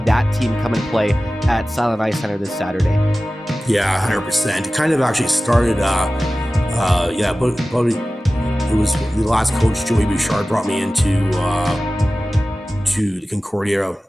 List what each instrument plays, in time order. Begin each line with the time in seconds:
0.06 upright bass G#1, string section D#3 G#3 C4 D#4, kick, closed hi-hat
0.41 closed hi-hat, shaker
0.74 snare, closed hi-hat
0.96 muted upright bass stroke
1.08 upright bass G1, kick, shaker
1.42 upright bass D#2, kick, closed hi-hat
1.77 shaker
2.12 snare, closed hi-hat
2.45 string section D#3 G#3 C4 D#4, shaker
2.80 upright bass G#1, string section D#3 G#3 C4 D#4, kick, closed hi-hat
3.14 closed hi-hat, shaker
3.47 snare, closed hi-hat
3.81 upright bass G1, shaker
4.01 string section D#3 G#3 C4 D#4
5.18 string section D#3 G#3 C4 D#4
5.52 upright bass C2, string section G3 A#3 C4 D#4, kick, closed hi-hat
5.87 closed hi-hat, shaker
6.20 snare, closed hi-hat
6.54 upright bass A#1, kick, shaker
6.87 kick, closed hi-hat
7.22 upright bass A#1, shaker
7.57 snare, closed hi-hat
7.90 string section G3 A#3 C4 D#4, shaker
8.25 upright bass C2, string section G3 A#3 C4 D#4, kick, closed hi-hat
8.60 closed hi-hat, shaker
8.93 snare, closed hi-hat
9.27 upright bass C2, shaker
9.48 string section G3 A#3 C4 D#4
9.60 kick, closed hi-hat
9.95 upright bass G1, kick, shaker
10.17 snare
10.30 snare, closed hi-hat
10.63 string section G3 A#3 C4 D#4, shaker
10.97 upright bass G#1, string section D#3 G#3 C4 D#4, kick, closed hi-hat
11.32 closed hi-hat, shaker
11.65 snare, closed hi-hat
11.99 upright bass G1, kick, shaker
12.33 kick, closed hi-hat
12.68 upright bass G1, shaker